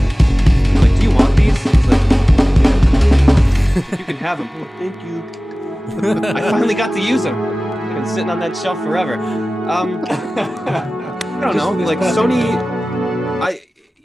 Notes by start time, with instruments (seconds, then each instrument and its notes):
0.10 ride
0.20 kick, ride
0.28 detuned saw bass F#1
0.38 ride
0.46 kick, ride
0.65 ride
0.75 snare
0.82 detuned saw bass F#1, kick, ride
1.01 ride
1.11 ride
1.19 snare, ride
1.37 kick, ride
1.48 snare
1.56 ride
1.65 snare
1.73 kick, ride
1.83 detuned saw bass F#1, ride
1.92 snare, ride
2.01 ride
2.10 snare, ride
2.28 detuned saw bass F#1, kick, ride
2.38 snare, ride
2.56 kick, ride
2.64 snare, ride
2.83 kick, ride
2.93 snare
3.01 detuned saw bass C#2, ride
3.11 snare
3.19 ride
3.28 snare
3.37 detuned saw bass F#1, kick, ride
3.55 ride
3.65 ride
3.73 ambient pad A3 E4 F#4 G#4
9.55 ambient pad F#3 B3 D4 A4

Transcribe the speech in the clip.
Oh, sweet. She's like, "Do you want these?" I was like, "Yeah, kind of." She's like, "You can have them." oh, thank you. I finally got to use them. They've been sitting on that shelf forever. Um, I I don't know. Like Sony, I